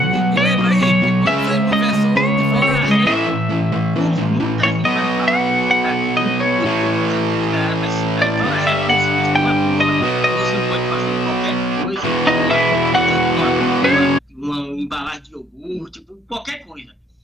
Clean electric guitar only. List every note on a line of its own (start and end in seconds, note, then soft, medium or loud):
0.00 0.34 F#5 medium
0.37 0.82 D#5 medium
0.83 1.27 C#5 medium
1.27 1.72 E5 medium
1.73 2.17 D#5 medium
2.17 2.61 C#5 medium
2.62 2.91 C#5 medium
2.91 3.06 D#5 medium
3.07 4.37 E5 medium
4.63 4.69 C#5 medium
4.85 5.27 D#5 medium
5.28 5.70 F#5 loud
5.71 6.16 F#5 medium
6.17 6.42 D#5 medium
6.40 7.05 C#5 medium
8.22 8.68 D5 medium
8.67 8.89 E5 medium
8.90 9.35 F#5 medium
9.36 9.80 G5 medium
9.80 10.23 D#5 medium
10.24 11.55 D#5 medium
12.27 12.48 D#4 medium
12.27 12.50 D#5 medium
12.50 12.91 E4 medium
12.50 12.96 E5 medium
12.95 13.80 F#4 medium
12.95 13.87 F#5 medium
13.84 14.19 C#4 medium
13.84 14.19 C#5 medium